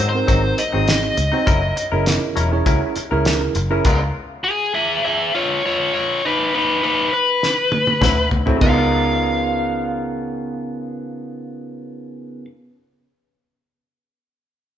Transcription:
Already playing: G#2
0.00 G#2 F#3 C4 D#4
0.09 C5
0.13 C4 D#4 F#4 A#4, muted clean electric guitar stroke
0.27 G#1 G#2 F#3 C4 D#4, kick, closed hi-hat
0.43 muted clean electric guitar stroke
0.58 D#5, muted clean electric guitar stroke, closed hi-hat
0.72 G#1 F#3 C4 D#4 F#4 G#4
0.88 snare, closed hi-hat
1.03 muted clean electric guitar stroke
1.17 C#2, muted clean electric guitar stroke, closed hi-hat
1.32 F#3 C4 D#4 F#4 C5
1.46 F#1 F#3 C#4 E4 A#4, kick, closed hi-hat
1.62 muted clean electric guitar stroke
1.76 muted clean electric guitar stroke, closed hi-hat
1.92 F#1 C#4 E4 G#4 A#4
2.06 muted clean electric guitar stroke, snare, closed hi-hat
2.36 E1 F#3 C#4 E4 A#4, closed hi-hat
2.52 C#4 E4 G#4 C#5, muted clean electric guitar stroke
2.66 C#2 F#3 C#4 E4 A#4, kick, closed hi-hat
2.82 muted clean electric guitar stroke
2.96 muted fingered electric bass stroke, muted clean electric guitar stroke, closed hi-hat
3.11 C#2 C#4 E4 G#4 A#4
3.25 snare, closed hi-hat
3.41 muted clean electric guitar stroke
3.55 F#1, muted clean electric guitar stroke, closed hi-hat
3.71 C#4 E4 G#4 A#4
3.85 C#2 C#3 B3 F4 A#4, kick, closed hi-hat, crash
4.01 muted clean electric guitar stroke
4.44 G#4 E5
4.74 G#4 E5
5.05 G#4 E5
5.35 F4 C#5
5.66 F4 C#5
5.94 F4 C#5
6.25 D#4 B4
6.54 D#4 B4
6.83 D#4 B4
7.13 B4
7.43 snare
7.72 high tom
7.87 high tom
8.01 D2 D3 F#3 C4 E4, kick, snare, mid tom
8.17 muted clean electric guitar stroke
8.31 D2, muted clean electric guitar stroke, floor tom
8.46 F#3 C4 E4 F#4 A4, floor tom
8.56 C#3 B3 D#4
8.61 C#2 B3 F4 A#4 F5, kick, crash
8.66 F4 A#4

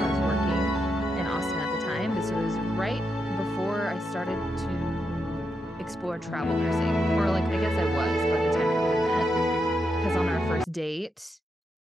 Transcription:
Already playing: C#2 F#2 C#3 A3 C#4 F#4 A4 C#5 C#6
0.22 F#3 A4 A5
0.49 A3 B4 B5
0.75 F#3 A4 A5
1.02 C#3 F#4 B4 B5
1.28 F#3
1.56 A3
1.83 F#3
1.91 A2
1.95 C#4
2.00 E4
2.04 A4
2.08 A1 A2 C#3 C#4 A4 A5
2.39 E3
2.66 A3
2.92 E3
3.19 C#3
3.48 E3
3.75 A3
4.02 E3
4.27 E1 E2 C#3 C#4 E4 A4
4.56 E3
4.84 A3
5.10 E3
5.37 C#3
5.64 E3
5.91 A3
6.19 E3
6.26 E3
6.31 B3
6.35 E4
6.39 E2 A3 A4
6.44 A3 B3 E4 A4 B4 E5 B5
6.70 B3 A4 A5
6.98 A3 E4 B5
7.25 B3 A4 A5
7.50 E2 A3 E4 A4 C#5 A5 B5
7.78 B3 A4 A5
8.05 A3 E4 D5 B5
8.31 B3 A4 A5
8.54 E2 A3 B3 E4 A4 B4 E5 B5
8.82 B3 A4 A5
9.07 A3 E4 F#5 B5
9.33 B3 A4 A5
9.58 E2 A3 E4 G#5 B5
9.84 B3 A4 A5
10.09 A3 C#4 E4 A4 A5 B5
10.35 A3 B3 F#4 A4 F#5 A5
10.43 D3
10.47 B3
10.52 F#4
10.56 D2 B3 F#4 G#4 B4
10.61 F#5 G#5

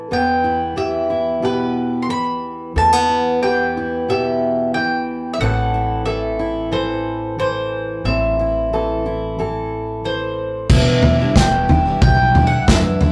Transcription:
Already playing: E3 E4
0.11 E2 B3 G5
0.44 E4
0.76 E3 G4 E5
1.10 E4
1.42 B2 G4 B4
2.02 C6
2.09 E3 B5
2.76 E2 A3 A5
2.93 B3
3.09 E4
3.43 E3 G4 G5
3.77 E4
4.09 B2 G4 E5
4.74 E3 G5
5.34 E5
5.40 A1 A2 E3 C4 E4 A4 F#5
5.74 E4
6.06 E3 A4 E5
6.39 E4
6.72 E3 A4 C5
7.39 E3 C5
8.04 A1 A2 C4 E5
8.39 E4
8.73 E3 A4
9.06 E4
9.39 E3 A4
10.04 E3 C5
10.70 E1 E2 B2 E3 G3 D4 E4 E5, kick, floor tom, crash
11.02 E3 G3 D4 E4, floor tom
11.20 E3 G3 D4 E4
11.36 E1 E2 B2 E3 G3 D4 E4 G5, kick, snare, floor tom
11.68 E3 G3 D4 E4, floor tom
11.85 E3 G3 D4 E4
12.02 B1 G5, kick, floor tom
12.17 E3 G3 D4 E4
12.34 E3 G3 D4 E4, floor tom
12.47 F#5
12.67 E2 F#2 B2 E3 D4 E4 E5, kick, snare, floor tom
12.99 E3 D4 E4, floor tom

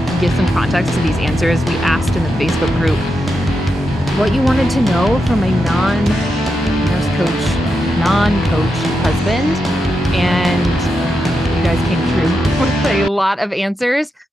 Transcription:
Already playing: E2 B2 E3
0.08 E1 E2 B2, snare, open hi-hat
0.27 E1 E2 B2 E3, kick
0.47 E1 E2 B2, kick, open hi-hat
0.66 D2 E2 B2 E3
0.87 E1 E2 B2 E3, snare, open hi-hat
1.07 E1 E2 B2, kick
1.27 E1 E2 B2 E3, kick, open hi-hat
1.47 E1 E2 B2
1.67 E1 E2 B2 E3, snare, open hi-hat
1.88 E1 E2 B2, kick
2.07 E1 E2 B2, kick, open hi-hat
2.27 D2 E2 B2 E3
2.48 E1 E2 B2 E3, snare, open hi-hat
2.68 F1 E2 B2, kick
2.87 F#1 F#2 C#3 F#3, kick, open hi-hat
3.08 F#1 F#2 C#3
3.28 F#1 F#2 C#3, snare, open hi-hat
3.47 F#1 F#2 C#3 F#3, kick
3.67 F#1 F#2 C#3, kick, open hi-hat
3.87 E1 F#2 C#3 F#3
4.07 F#1 F#2 C#3 F#3, snare, open hi-hat
4.27 F#1 F#2 C#3, kick
4.47 E1 E2 B2 E3, kick, open hi-hat
4.67 E1 E2 B2
4.87 E1 E2 B2 E3, snare, open hi-hat
5.07 E1 E2 B2, kick
5.26 E1 E2 B2, kick, open hi-hat
5.47 D2 E2 B2 E3
5.66 E1 E2 B2, snare, open hi-hat
5.71 E3
5.87 E1 E2 B2, snare
6.06 D2 D3 A3, kick, crash
6.10 D4
6.25 D2
6.30 D3 A3 D4
6.46 D2 D3 A3 D4, snare, open hi-hat
6.66 D2 D3 A3 D4, kick
6.86 B1 D3 A3 D4, kick, open hi-hat
7.06 F#2 D3 A3 D4
7.26 D2 D3 A3 D4, snare, open hi-hat
7.46 E1 E2 B2 E3, kick
7.65 D2 E2 B2 E3, open hi-hat
7.84 E1 E2
7.88 B2 E3
8.04 E1 E2, snare, open hi-hat
8.09 B2 E3
8.26 E1 E2 B2 E3, kick
8.45 E1 E2 B2 E3, kick, open hi-hat
8.65 B1 E2 B2 E3
8.85 E1 E2 B2 E3, snare, open hi-hat
9.04 F#1 F#2 C#3 F#3, kick, crash
9.26 F#1 F#2 C#3 F#3
9.46 F#1 F#2 C#3 F#3
9.65 F#1 F#2 C#3 F#3, snare, open hi-hat
9.85 F#1 F#2 C#3 F#3, kick
10.05 E1 F#2 C#3 F#3, kick, open hi-hat
10.25 A1 F#2 C#3 F#3
10.45 F#1 F#2 C#3 F#3, snare, open hi-hat
10.65 E1 E2 B2 E3, kick
10.84 D2 E2 B2 E3, open hi-hat
11.05 E1 E2 B2 E3
11.25 E1 E2 B2 E3, snare, open hi-hat
11.45 E1 E2 B2 E3, kick
11.65 E1 E2 B2 E3, kick, open hi-hat
11.85 B1 E2 B2 E3
12.04 E1 E2 B2 E3, snare
12.25 E1 E2 B2 E3, snare
12.45 D2 D3 A3 D4, kick, crash
12.65 D2 D3 A3 D4
12.85 D2 D3 A3 D4, snare, crash
13.04 D2

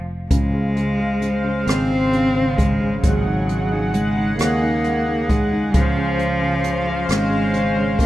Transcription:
Already playing: F1
0.30 C#2 C#3 G#3 C5 F5, kick, closed hi-hat
0.53 C#3
0.76 C#3, closed hi-hat
0.99 C#3
1.21 C#3, closed hi-hat
1.44 C#3
1.66 G#1 G#3 C4, cross-stick, closed hi-hat
1.90 C#3
2.12 C#3, closed hi-hat
2.35 C#3
2.57 C#3 G#3, kick, closed hi-hat
2.81 C#3
3.02 G#1 F#3 G#3 G#4 F#5, kick, closed hi-hat
3.26 D#4
3.49 G#3, closed hi-hat
3.71 D#4
3.94 G#3, closed hi-hat
4.16 D#4
4.38 D#2 G#3 A#3, cross-stick, closed hi-hat
4.62 D#4
4.84 G#3, closed hi-hat
5.07 D#4
5.29 G#3, kick, closed hi-hat
5.52 D#4
5.74 C#2 C#3 F3 C#4 C5 F5, kick, closed hi-hat
5.97 C#3
6.19 C#3, closed hi-hat
6.41 C#3
6.64 C#3, closed hi-hat
6.86 C#3
7.09 G#1 G#3, cross-stick, closed hi-hat
7.31 C#3
7.53 C#3, closed hi-hat
7.77 C#3
7.99 C#3 A#3, kick, closed hi-hat

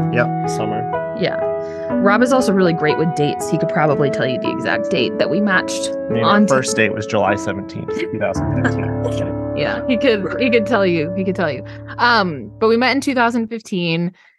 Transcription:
Already playing: E3
0.00 F#5
0.44 G#4
0.93 B4 E5
1.41 G#4
1.90 B3 D5
2.39 G#4
2.66 F#5
2.90 B4
3.40 G#4 E5
3.92 A3
4.45 E4
4.72 D5
4.99 A3
5.54 E4 C#5
6.10 A3
6.68 A4
7.27 E4
7.88 A4
8.35 D2
8.42 A2
8.48 D3 D5
8.54 C4
8.61 F4
8.67 A4

